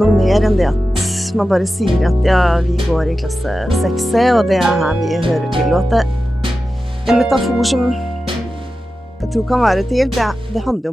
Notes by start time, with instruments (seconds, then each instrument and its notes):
0.00 upright bass F#1, grand piano A3 B3 E5, brush sweep
0.07 grand piano E4 F#4 G#4 A4
0.96 upright bass F#2, brush sweep, snare, hi-hat pedal
1.81 grand piano A3 C4
1.87 upright bass B1, grand piano D#4, brush sweep, snare
1.92 grand piano F#4
2.78 grand piano G#4, brush sweep, snare, hi-hat pedal
3.24 grand piano A4
3.67 upright bass E2, grand piano G#3 B3 C#4, brush sweep, snare
3.73 grand piano F#4
4.34 grand piano C#5
4.61 grand piano G#5, brush sweep, snare, hi-hat pedal
4.67 grand piano B4 C#5
4.91 upright bass G#2
5.22 upright bass B2, grand piano C#4 D#4 G#4, snare
5.52 upright bass B1, grand piano F#5, brush sweep, snare
5.58 grand piano B4 C#5
6.44 brush sweep, snare, hi-hat pedal
7.05 upright bass D2, grand piano F5, snare
7.11 grand piano A#4 C#5
7.32 grand piano G3
7.36 upright bass D#2, grand piano A#3 C#4, brush sweep, snare
7.43 grand piano F4
8.27 brush sweep, snare, hi-hat pedal
9.20 upright bass A#1, grand piano D#4, brush sweep
9.67 grand piano A#4
10.12 grand piano A4, brush sweep, snare, hi-hat pedal
10.59 grand piano G4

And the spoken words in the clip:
noe mer enn det at man bare sier at ja, vi går i klasse 6C, og det er her vi hører til. Og at det, en metafor som jeg tror kan være til hjelp, det, det handler